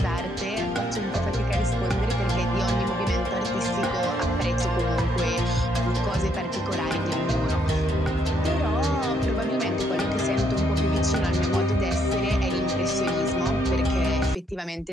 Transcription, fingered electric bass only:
0.00 A#1
1.14 F1
1.34 A#1
4.22 F1
4.41 A#1
5.38 A#1
6.14 D#2
7.30 A#1
7.49 D#2
10.38 A#1
10.57 D#2
11.53 G2
11.92 D#2
12.11 A#1
12.30 C2
13.45 G1
13.65 C2

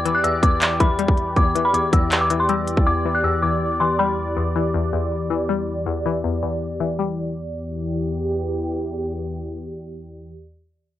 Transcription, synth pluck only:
Already playing: E2 G3
0.06 E3
0.24 E2
0.43 E2
0.80 E3
0.99 G3
1.37 E2
1.55 E3
1.74 E2
1.93 E2
2.30 E3
2.49 G3
2.87 E2
3.06 E3
3.24 E2
3.43 E2
3.80 E3
3.99 G3
4.37 E2
4.56 E3
4.74 E2
4.93 E2
5.30 E3
5.49 G3
5.86 E2
6.06 E3
6.24 E2
6.43 E2
6.81 E3
6.99 G3

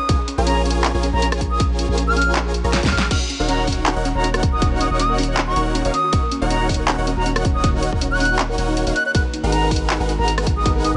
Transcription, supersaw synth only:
0.09 F4 G#4 A#4 C#5 G#5
0.38 F4 G#4 A#4 C#5 G#5
0.94 F4 G#4 A#4 C#5 G#5
1.13 F4 G#4 A#4 C#5 G#5
1.89 F4 G#4 A#4 C#5 G#5
2.64 F4 G#4 A#4 C#5 A#5
2.83 F4 G#4 A#4 C#5 G#5
2.92 F4 G#4 A#4 C#5 G#5
3.11 D#4 F#4 A#4 C#5 F#5
3.40 D#4 F#4 A#4 C#5 F#5
3.96 D#4 F#4 A#4 C#5 F#5
4.15 D#4 F#4 A#4 C#5 F#5
4.91 D#4 F#4 A#4 C#5 F#5
5.56 D#4 F#4 A#4 C#5 F#5
5.85 D#4 F#4 A#4 C#5 F5
6.13 D#4 F#4 A#4 C#5 F#5
6.42 D#4 F#4 A#4 C#5 F#5
6.98 D#4 F#4 A#4 C#5 F#5
7.17 D#4 F#4 A#4 C#5 F#5
7.92 D#4 F#4 A#4 C#5 F#5
8.58 D#4 F#4 A#4 C#5 F#5
8.87 D#4 F#4 A#4 C#5 F5
9.15 D#4 G#4 A#4 B4 F#5
9.43 D#4 G#4 A#4 B4 F#5
10.00 D#4 G#4 A#4 B4 F#5
10.19 D#4 G#4 A#4 B4 F#5

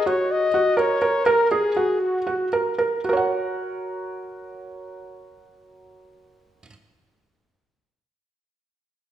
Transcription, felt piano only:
0.06 F#4
0.54 F#4
0.77 A#4
1.02 A#4
1.26 A#4
1.51 G#4
1.76 F#4
2.27 F#4
2.53 A#4
2.78 A#4
3.04 F#4
3.09 A#4
3.13 C#5 F#5

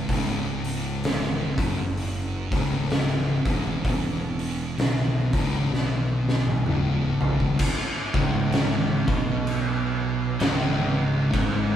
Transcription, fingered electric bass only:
0.09 C#1
1.57 F#1
2.52 C#1
3.46 E1
3.84 E1
4.78 B1
5.33 C#1
5.73 B1
6.66 C#1
8.14 C#1
9.08 B1
10.41 C#1
11.34 G#1

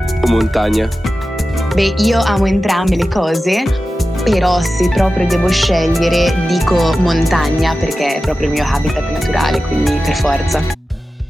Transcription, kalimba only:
0.08 F#4
0.41 D5
0.73 A4
1.06 G4
1.39 A4
1.71 C5
2.04 C5
2.37 G4
2.69 D5
3.02 G4
3.34 C5
3.67 G4
4.00 A4
4.32 B4
4.65 A4
4.98 G4
5.30 G4
5.63 D5
5.95 A4
6.28 G4
6.60 A4
6.93 G4
7.26 B4
7.58 G4
7.91 A4
8.24 A4
8.56 A4
8.89 F#4
9.22 A4
9.54 B4
9.87 A4
10.19 F#4
10.52 F#4

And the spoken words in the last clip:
o montagna? Beh, io amo entrambe le cose, però se proprio devo scegliere dico montagna perché è proprio il mio habitat naturale, quindi per forza.